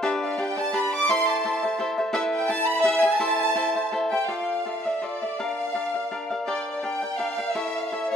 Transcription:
0.03 cavaquinho D4 G4 B4 D5, violin section E5
0.23 violin section F5
0.38 cavaquinho D4 G4 B4 D5, violin section G5
0.57 cavaquinho G4 B4 D5, violin section A5
0.73 cavaquinho D4 G4 B4 D5, violin section B5
0.95 violin section D6
1.09 cavaquinho E4 A4 C5 E5, violin section C6
1.29 violin section A5
1.45 cavaquinho E4 A4 C5 E5
1.63 cavaquinho A4 C5 E5
1.78 cavaquinho E4 A4 C5 E5
1.98 cavaquinho A4 C5 E5
2.13 cavaquinho E4 A4 B4 E5, violin section E5
2.34 violin section G5
2.49 cavaquinho E4 A4 B4 E5, violin section A5
2.66 violin section B5
2.83 cavaquinho E4 G#4 B4 E5, violin section E5
3.00 cavaquinho B4 E5, violin section G#5
3.04 cavaquinho G#4
3.16 cavaquinho E4, violin section A5
3.20 cavaquinho A4 C5 E5
3.55 cavaquinho E4 A4 C5 E5
3.75 cavaquinho A4 C5 E5
3.92 cavaquinho E4 A4 C5 E5
4.11 cavaquinho A4 C5 E5, violin section G5
4.28 cavaquinho F4 A4 D5, violin section F5
4.65 cavaquinho F4 A4 D5 E5
4.85 cavaquinho A4 D5 E5, violin section E5
5.02 cavaquinho F4 A4 D5 E5, violin section D5
5.22 cavaquinho A4 D5 E5
5.39 cavaquinho D4 A#4 D5 F5, violin section F5
5.74 cavaquinho D4 A#4 D5 F5
5.94 cavaquinho A#4 D5 F5
6.11 cavaquinho D4 A#4 D5 F5
6.30 cavaquinho A#4 D5 F5
6.46 cavaquinho D4 A#4 D5 G5, violin section D5
6.71 violin section D5
6.82 cavaquinho D4 A#4 D5 G5, violin section G5
7.02 cavaquinho A#4 D5 G5
7.17 cavaquinho D4 A#4 D5 G5, violin section F5
7.37 cavaquinho A#4 D5 G5
7.53 cavaquinho E4 A4 C#5 E5, violin section E5
7.78 violin section F5
7.89 cavaquinho E4 A4 C#5, violin section E5
7.94 cavaquinho E5
8.10 violin section C#5, cavaquinho E5

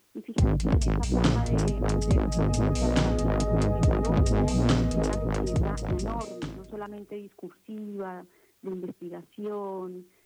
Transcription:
0.38 wobble bass G#1, ambient pad B3 G#4 D#5, kick, closed hi-hat
0.60 closed hi-hat
0.72 kick
0.81 closed hi-hat, shaker
1.03 wobble bass A#1, open hi-hat
1.25 snare, closed hi-hat
1.46 wobble bass G#1, closed hi-hat
1.59 shaker
1.68 closed hi-hat
1.89 closed hi-hat
2.02 shaker
2.11 wobble bass G#1, kick, closed hi-hat
2.32 closed hi-hat, shaker
2.54 closed hi-hat, shaker
2.75 wobble bass A#1, open hi-hat
2.97 snare, closed hi-hat
3.19 wobble bass G#1, closed hi-hat
3.40 closed hi-hat
3.62 closed hi-hat
3.83 wobble bass G#1, ambient pad A#4, kick, closed hi-hat
4.05 closed hi-hat
4.17 kick
4.27 closed hi-hat, shaker
4.48 wobble bass A#1, open hi-hat
4.70 snare, closed hi-hat
4.91 wobble bass G#1, closed hi-hat
5.04 shaker
5.13 closed hi-hat
5.34 closed hi-hat
5.47 shaker
5.56 wobble bass G#1, kick, closed hi-hat
5.78 closed hi-hat, shaker
5.90 kick
5.99 closed hi-hat, shaker
6.21 open hi-hat
6.42 wobble bass G#1, snare, closed hi-hat
6.64 closed hi-hat
6.86 closed hi-hat
7.02 wobble bass G1
7.07 closed hi-hat

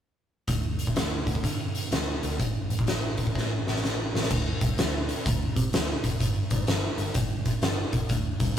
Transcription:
0.48 picked electric bass D2, kick, closed hi-hat
0.79 closed hi-hat
0.87 kick
0.96 picked electric bass D2, snare, closed hi-hat
1.27 picked electric bass D2, kick, closed hi-hat
1.35 kick
1.43 picked electric bass D3, kick, closed hi-hat
1.75 closed hi-hat
1.91 picked electric bass D2, snare, closed hi-hat
2.23 picked electric bass D2, closed hi-hat
2.40 picked electric bass A1, kick, closed hi-hat
2.70 picked electric bass A1, closed hi-hat
2.79 kick
2.87 picked electric bass A1, snare, closed hi-hat
3.17 picked electric bass A1, kick, closed hi-hat
3.27 kick
3.35 picked electric bass A1, kick, snare
3.67 picked electric bass A1, snare
3.76 snare
3.84 picked electric bass A1, snare
4.14 picked electric bass A1, snare
4.23 snare
4.31 picked electric bass D2, kick, crash
4.61 picked electric bass C2, kick, closed hi-hat
4.78 picked electric bass D2, snare, closed hi-hat
5.09 closed hi-hat
5.26 picked electric bass D2, kick, closed hi-hat
5.56 picked electric bass C3, kick, closed hi-hat
5.73 picked electric bass D2, snare, closed hi-hat
6.04 picked electric bass F1, kick, closed hi-hat
6.20 picked electric bass G1, kick, closed hi-hat
6.50 picked electric bass G1, kick, closed hi-hat
6.67 picked electric bass G1, snare, closed hi-hat
6.98 picked electric bass G1, closed hi-hat
7.14 picked electric bass G1, kick, closed hi-hat
7.45 kick, closed hi-hat
7.62 picked electric bass G1, snare, closed hi-hat
7.93 picked electric bass F1, kick, closed hi-hat
8.09 picked electric bass D2, kick, closed hi-hat
8.40 picked electric bass C2, kick, closed hi-hat

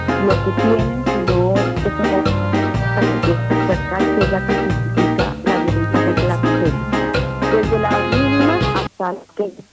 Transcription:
Already playing: fingered electric bass F1
0.08 horn section F3 G#3 C4 F4, hollow-body jazz guitar C4 F4 G#4, upright piano C4 F4 G#4, closed hi-hat
0.30 fingered electric bass G#1, kick, cross-stick, closed hi-hat
0.57 upright piano C4 F4 G#4, hollow-body jazz guitar C4 F4 G#4, closed hi-hat
0.79 fingered electric bass C2, kick, closed hi-hat
1.06 upright piano C4 F4 G#4, hollow-body jazz guitar C4 F4 G#4, closed hi-hat
1.27 fingered electric bass A#1, muted hollow-body jazz guitar stroke, kick, cross-stick, closed hi-hat
1.55 upright piano C4 F4 G#4, hollow-body jazz guitar C4 F4 G#4, closed hi-hat
1.76 fingered electric bass D#2, horn section D#3 G3 A#3 D#4, kick, closed hi-hat
2.03 hollow-body jazz guitar A#3 D#4 G4, upright piano A#3 D#4 G4, closed hi-hat
2.25 fingered electric bass G2, horn section F3 F4, kick, cross-stick, closed hi-hat
2.52 horn section D#3 D#4, upright piano A#3 D#4 G4, hollow-body jazz guitar A#3 D#4 G4, closed hi-hat
2.74 fingered electric bass A#1, horn section G3 A#3 D#4 G4, kick, closed hi-hat
3.01 horn section F3 F4, upright piano A#3 D#4 G4, hollow-body jazz guitar A#3 D#4 G4, closed hi-hat
3.22 fingered electric bass A#1, horn section D#3 G3 A#3 D#4, muted hollow-body jazz guitar stroke, kick, cross-stick, closed hi-hat
3.50 hollow-body jazz guitar A#3 D#4 G4, upright piano A#3 D#4 G4, open hi-hat
3.72 fingered electric bass D#2, horn section D#3 G3 A#3 D#4, kick, closed hi-hat
3.99 horn section G3 A#3 D#4 G4, upright piano A#3 D#4 G4, hollow-body jazz guitar A#3 D#4 G4, closed hi-hat
4.20 fingered electric bass C2, kick, cross-stick, closed hi-hat
4.48 hollow-body jazz guitar A#3 D#4 G4, upright piano A#3 D#4 G4, closed hi-hat
4.70 fingered electric bass A#1, kick, closed hi-hat
4.97 hollow-body jazz guitar A#3 D#4 G4, upright piano A#3 D#4 G4, closed hi-hat
5.18 fingered electric bass D2, muted hollow-body jazz guitar stroke, kick, cross-stick, closed hi-hat
5.46 upright piano A#3 D#4 G4, hollow-body jazz guitar A#3 D#4 G4, closed hi-hat
5.68 fingered electric bass G#1, horn section D#3 G#3 C4 D#4, kick, closed hi-hat
5.94 hollow-body jazz guitar C4 D#4 G#4, upright piano C4 D#4 G#4, closed hi-hat
6.17 fingered electric bass A#1, horn section F3 F4, kick, cross-stick, closed hi-hat
6.43 horn section D#3 D#4, hollow-body jazz guitar C4 D#4 G#4, upright piano C4 D#4 G#4, closed hi-hat
6.65 fingered electric bass C2, horn section F3 G#3 C4 F4, kick, closed hi-hat
6.92 horn section G3 G4, upright piano C4 D#4 G#4, hollow-body jazz guitar C4 D#4 G#4, closed hi-hat
7.13 fingered electric bass C2, horn section F3 F4, muted hollow-body jazz guitar stroke, kick, cross-stick, closed hi-hat
7.41 horn section G3 G4, upright piano C4 D#4 G#4, hollow-body jazz guitar C4 D#4 G#4, closed hi-hat
7.63 fingered electric bass F1, horn section G#3 C4 F4 G#4, kick, closed hi-hat
7.90 hollow-body jazz guitar C4 F4 G#4, upright piano C4 F4 G#4, closed hi-hat
8.12 fingered electric bass G#1, kick, cross-stick, closed hi-hat
8.39 upright piano C4 F4 G#4, hollow-body jazz guitar C4 F4 G#4, closed hi-hat
8.61 fingered electric bass C2, muted hollow-body jazz guitar stroke, kick, snare
8.75 snare

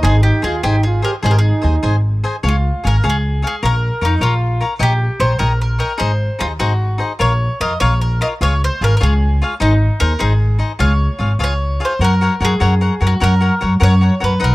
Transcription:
0.02 upright bass G#1, trumpet D#4, cavaquinho G#4 C5 D#5 G#5, mandolin G#4
0.23 trumpet D#4, mandolin G4
0.42 upright bass D#2, trumpet F4, cavaquinho G#4 C5 D#5 G#5, mandolin G#4
0.63 upright bass G#1, trumpet D#4, mandolin G4, cavaquinho G#4 C5 D#5 G#5
0.83 trumpet F4, mandolin G#4
1.02 trumpet G4, cavaquinho G#4 C5 D#5 G#5, mandolin A#4
1.23 upright bass G#1, cavaquinho G#4 C5 D#5 G#5, mandolin G#4
1.27 trumpet D#4 G4, mandolin A#4
1.38 trumpet D#4, mandolin G#4
1.62 upright bass D#2, cavaquinho G#4 C5 D#5 G#5
1.83 upright bass G#1, cavaquinho G#4 C5 D#5 G#5
2.24 cavaquinho G#4 C5 D#5 G#5
2.43 upright bass C#2, cavaquinho G#4 C#5 F5 G#5
2.48 mandolin F4
2.84 upright bass G#1, cavaquinho G#4 C#5 F5 G#5, mandolin A#4
3.04 upright bass C#2, cavaquinho G#4 C#5 F5 G#5
3.10 mandolin G#4
3.42 cavaquinho G#4 C#5 F5 G#5
3.47 mandolin G#4
3.63 upright bass A#1, cavaquinho A#4 C#5 F5 A#5, mandolin A#4
4.01 upright bass F2, mandolin D#4, cavaquinho A#4 C#5 F5 A#5
4.21 upright bass A#1, mandolin F4, cavaquinho A#4 C#5 F5 A#5
4.61 cavaquinho A#4 C#5 F5 A#5
4.79 upright bass A#1, mandolin G4, cavaquinho C#5 D#5 G5 A#5
5.20 upright bass A#1, mandolin C5, cavaquinho C#5 D#5 G5 A#5
5.39 upright bass A#1, mandolin A#4, cavaquinho C#5 D#5 G5 A#5
5.62 mandolin A#4
5.79 mandolin A#4, cavaquinho C#5 D#5 G5 A#5
5.98 upright bass G#1, cavaquinho D#4 G#4 C5 D#5, mandolin C5
6.39 upright bass D#2, cavaquinho D#4 G#4 C5 D#5, mandolin F4
6.59 upright bass G#1, cavaquinho D#4 G#4 C5 D#5, mandolin F#4
6.98 cavaquinho D#4 G#4 C5 D#5
7.19 upright bass A#1, cavaquinho F4 A#4 C#5 F5, mandolin C#5
7.60 upright bass F2, cavaquinho F4 A#4 C#5 F5, mandolin D#5
7.80 upright bass A#1, cavaquinho F4 A#4 C#5 F5, mandolin C#5
8.01 mandolin A#4
8.21 cavaquinho F4 A#4 C#5 F5, mandolin D#5
8.41 upright bass C#2, cavaquinho F4 G#4 C#5 F5, mandolin C#5
8.64 mandolin C5
8.81 upright bass G#1, cavaquinho F4 G#4 C#5 F5, mandolin A#4
8.97 cavaquinho F4 C#5, mandolin A#4
9.01 upright bass C#2, cavaquinho G#4 F5, mandolin G#4
9.42 cavaquinho F4 G#4 C#5 F5
9.60 upright bass G#1, cavaquinho D#4 G#4 C5 D#5, mandolin D#4
10.00 upright bass D#2, cavaquinho D#4 G#4 C5 D#5, mandolin A#4
10.19 upright bass G#1, cavaquinho D#4 G#4 C5 D#5, mandolin G#4
10.59 cavaquinho D#4 G#4 C5 D#5
10.79 upright bass C#2, cavaquinho F4 G#4 C#5 F5, mandolin C#5
11.19 upright bass G#1, cavaquinho F4 G#4 C#5 F5
11.39 upright bass C#2, cavaquinho F4 G#4 C#5 F5
11.44 mandolin C#5
11.80 cavaquinho F4 G#4 C#5 F5
11.85 mandolin C5
11.99 upright bass F#2, cavaquinho F#4 A#4 C#5 F#5
12.04 mandolin A#4
12.21 cavaquinho F#4 A#4 C#5 F#5
12.40 upright bass F#2, cavaquinho F#4 A#4 C#5 F#5
12.45 mandolin G#4
12.60 upright bass F#2, cavaquinho F#4 A#4 C#5 F#5
12.81 cavaquinho F#4 A#4 C#5 F#5
13.01 upright bass F#2, cavaquinho F#4 A#4 C#5 F#5
13.07 mandolin F#4
13.20 upright bass F#2, cavaquinho F#4 A#4 C#5 F#5, mandolin A#4
13.40 cavaquinho F#4 A#4 C#5 F#5
13.61 upright bass F#2, cavaquinho F#4 A#4 C#5 F#5
13.80 upright bass F#2, cavaquinho F#4 A#4 C#5 F#5, mandolin C#5
14.01 cavaquinho F#4 A#4 C#5 F#5
14.20 upright bass F#2, cavaquinho F#4 A#4 C#5 F#5, mandolin B4
14.40 upright bass B1, cavaquinho D#4 B4 D#5 F#5
14.44 mandolin A#4

